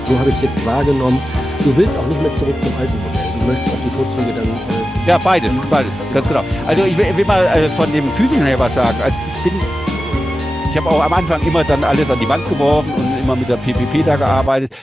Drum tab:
CC |----------------|----------------|----------------|----------------|
HH |x-x-x-x-x-x-x-o-|x-x-x-x-x-x-x-o-|x-x-x-x-x-x-x-o-|x-x-x-x-x-x-x-o-|
SD |----o-----o-o---|----o-------o---|----o-----o-o---|----o-----o-o---|
T1 |----------------|----------------|----------------|----------------|
T2 |----------------|----------------|----------------|----------------|
FT |----------------|----------------|----------------|----------------|
BD |--o---o---o---o-|--o---o-o-o-----|--o---o---o-----|o-o---o-o-o-----|

CC |--------------x-|----------------|----------------|
HH |x-x-x-x-x-x-x---|x-x-x-x-x-x-x-o-|x-x-x-x-x-x-----|
SD |----o-------o---|----o-------o---|----o-----------|
T1 |----------------|----------------|------------o---|
T2 |----------------|----------------|--------------o-|
FT |----------------|----------------|---------------o|
BD |--o---o---o---o-|--o---o-o-o-----|--o---o---o-----|